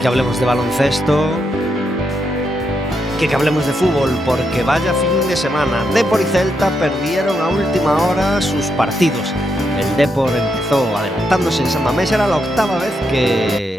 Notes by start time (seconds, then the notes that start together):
Already playing: G2 G3 B3 D4 G4 B4
0.14 G1 D4
0.37 B3 D4 G4 B4
0.61 G3 D4 G4 B4
0.83 G1 D4 G4 B4
1.06 G1 G2 G3 D4 G4 B4
1.30 G3 D4 E4 G4 A4 B4
1.52 G2 G3 B3 D4 E4 G4 A4 B4
1.75 G3 D4 E4 G4 A4 B4
1.99 G1 D4 B4
2.21 B3 D4 G4 B4
2.43 G3 D4 G4 B4
2.69 G1 D4
2.89 A1 A2 E3 A3 C#4 E4 A4 C#5 F#5, tambourine
3.05 tambourine
3.28 tambourine
3.35 A3 C#4 E4 C#5
3.39 tambourine
3.59 A2 E3 A3 C#4 E4 C#5 E5
3.63 tambourine
3.81 A1 A3 C#4 E4 C#5 E5, tambourine
3.97 tambourine
4.07 E2, tambourine
4.28 E2 A2 E3 A3 C#4 E4 C#5, tambourine
4.42 tambourine
4.52 A1 A3 C#4 E4 C#5, tambourine
4.65 tambourine
4.74 C2 C3 E3 G3 C4 E4 G4 C5, tambourine
4.88 tambourine
5.10 tambourine
5.21 G3 C4 E4 C5, tambourine
5.44 C3 E3 G3 C4 E4 C5
5.66 C2 G3 C4 E4 C5 D5, tambourine
5.79 tambourine
5.89 G2, tambourine
5.93 C5
6.11 G2 C3 E3 G3 C4 E4 C5, tambourine
6.26 tambourine
6.36 C2 G3 C4 E4 C5, tambourine
6.48 tambourine
6.57 D2 D3 A3 D4 F#4 A4 D5 F#5, tambourine
6.72 tambourine
6.95 tambourine
7.05 A3 D4 F#4 D5, tambourine
7.27 D3 A3 D4 F#4 D5 E5, tambourine
7.49 D2 A3 D4 F#4 D5, tambourine
7.65 tambourine
7.74 A1, tambourine
7.84 F#5
7.95 A1 D3 A3 D4 F#4 D5
7.99 tambourine
8.10 tambourine
8.18 G1 G2 D3 G3 B3 D4 G4 B4 G5, tambourine
8.34 tambourine
8.42 G1 G3 D4 G4 B4 G5, tambourine
8.57 tambourine
8.67 tambourine
8.87 G2 D3 G3 B3 D4 G4 B4, tambourine
9.09 D4 G4 B4
9.15 tambourine
9.33 G1 G3 D4 G4 B4
9.37 tambourine
9.49 tambourine
9.56 C#2 G2 D3 G3 B3 D4 G4, tambourine
9.71 tambourine
9.79 B1 G3 D4 G4 B4, tambourine
9.94 tambourine
10.03 A1 D4 G4 B4, tambourine
10.16 tambourine
10.25 A1 A2 E3 A3 C#4 E4 A4 C#5 E5, tambourine
10.39 tambourine
10.63 tambourine
10.72 A3 C#4 E4 C#5, tambourine
10.95 A2 E3 A3 C#4 E4 A4 C#5 B5, tambourine
11.18 A1 A3 C#4 E4 C#5 A5, tambourine
11.31 tambourine
11.41 E2 A5, tambourine
11.64 E2 A2 E3 A3 C#4 E4 A4 C#5, tambourine
11.78 tambourine
11.87 A1 A3 C#4 E4 C#5 F#5, tambourine
12.01 tambourine
12.09 C2 C3 E3 G3 C4 E4 G4 C5 E5, tambourine
12.24 tambourine
12.32 E5
12.46 tambourine
12.56 G3 C4 E4 C5, tambourine
12.79 C3 E3 G3 C4 E4 G4 C5, tambourine
13.01 C2 G3 C4 E4 A4 C5, tambourine
13.15 tambourine
13.24 G2 B4, tambourine
13.47 G2 C3 E3 G3 C4 E4 C5, tambourine
13.52 G4